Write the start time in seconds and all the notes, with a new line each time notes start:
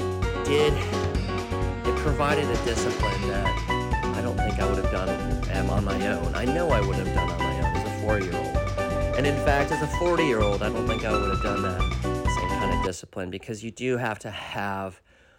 Already playing: F#2 D#5
0.00 A#3 C#4 F#4
0.11 closed hi-hat
0.22 A#3 A#4, kick, cross-stick, closed hi-hat
0.34 A#3 C#4 F#4
0.45 F#2 A#3 C#4 F#4, closed hi-hat
0.58 G#3 A#3 C#4 F#4 G#4, cross-stick, closed hi-hat
0.69 F#2 G#3 G#4, kick, closed hi-hat
0.81 cross-stick
0.92 A#3 C#4 F#4, snare
1.04 floor tom
1.14 F#2 A#3, kick, crash
1.28 A#3 C#4 F#4
1.38 cross-stick, closed hi-hat
1.50 F#2 A#3 C#4 F#4, closed hi-hat
1.61 kick, closed hi-hat
1.84 C#2 A#3 C#4 F#4, closed hi-hat
1.97 cross-stick, closed hi-hat
2.07 kick, closed hi-hat
2.19 F#2
2.29 A#3 C#4 G#4, cross-stick, closed hi-hat
2.42 A#3 C#4 F#4, closed hi-hat
2.53 C#3 C#4, kick, snare
2.66 C#2, snare
2.76 F#2 A#3 C#4 F#4, snare
2.89 snare
3.00 B1 B5, kick, crash
3.12 cross-stick
3.22 B3 D4 F#4, closed hi-hat
3.33 A1 B3 D4 F#4, closed hi-hat
3.45 B5, kick, closed hi-hat
3.57 cross-stick
3.68 B1 B3 D4 F#4 B5, closed hi-hat
3.80 closed hi-hat
3.91 A5, kick, closed hi-hat
4.02 F#2 B3 D4 F#4, cross-stick
4.14 B3 D4 F#4, closed hi-hat
4.26 closed hi-hat
4.37 B1 F#5, kick, closed hi-hat
4.50 cross-stick
4.60 B3 D4 F#4 E5, closed hi-hat
4.73 closed hi-hat
4.84 B1 D5, kick, closed hi-hat
4.96 cross-stick
5.07 B3 D4 G4 D5, closed hi-hat
5.18 E1 B3 D4 G4, closed hi-hat
5.30 kick, closed hi-hat
5.43 cross-stick
5.53 B1 B3 D4 G4, closed hi-hat
5.67 closed hi-hat
5.77 kick, closed hi-hat
5.89 D2 B3 D4 F#4, cross-stick
5.99 B3 D4 G4, closed hi-hat
6.13 closed hi-hat
6.23 B1, kick, closed hi-hat
6.35 cross-stick
6.46 B3 D4 G4, closed hi-hat
6.58 closed hi-hat
6.70 C2 B5, kick, closed hi-hat
6.82 cross-stick
6.92 C4 E4 G4, closed hi-hat
7.05 B1 C4 E4 G4, closed hi-hat
7.16 B5, kick, closed hi-hat
7.28 cross-stick
7.39 C2 C4 E4 G4 B5, closed hi-hat
7.51 closed hi-hat
7.62 A5, kick, closed hi-hat
7.74 G2 C4 E4 G4, cross-stick
7.85 C4 E4 G4, closed hi-hat
7.98 closed hi-hat
8.08 A1 G5, kick, closed hi-hat
8.21 cross-stick
8.32 C4 E4 G4, closed hi-hat
8.44 closed hi-hat
8.55 G1 D5, kick, closed hi-hat
8.67 cross-stick
8.78 B3 D4 G4 D5, closed hi-hat
8.86 E1 B3 D4 D5, closed hi-hat
8.91 G4
8.95 D5
9.01 D5, kick, closed hi-hat
9.11 D5, cross-stick
9.21 G1 B3 D4 G4 D5, closed hi-hat
9.27 D5
9.35 D5, closed hi-hat
9.43 D5
9.47 D5, kick, closed hi-hat
9.57 D2 B3 D4 G4 D5, cross-stick
9.69 B3 D4 G4 A5, closed hi-hat
9.83 closed hi-hat
9.93 A1 B5, kick, closed hi-hat
10.06 cross-stick
10.16 B3 D4 F#4 B5, closed hi-hat
10.30 closed hi-hat
10.40 B1 D6, kick, closed hi-hat
10.52 cross-stick
10.63 B3 D4 F#4, closed hi-hat
10.74 A1 B3 D4 F#4, closed hi-hat
10.87 D6, kick, closed hi-hat
10.99 cross-stick
11.08 B1 B3 D4 F#4, closed hi-hat
11.14 E6
11.22 E6, closed hi-hat
11.27 E6
11.32 E6, kick, closed hi-hat
11.41 B3 D4 F#4 E6
11.46 F#2 E6, cross-stick
11.55 B3 D4 F#4 E6, closed hi-hat
11.64 E6
11.69 closed hi-hat
11.79 B1 D6, kick, closed hi-hat
11.91 cross-stick
12.02 B3 D4 F#4, closed hi-hat
12.14 closed hi-hat
12.25 B1 B5, kick, closed hi-hat
12.36 B5, cross-stick
12.44 B5
12.49 B3 D4 G4 B5, closed hi-hat
12.59 E1 B3 D4 G4 B5, closed hi-hat
12.66 B5
12.71 B5, kick, closed hi-hat
12.80 B5, cross-stick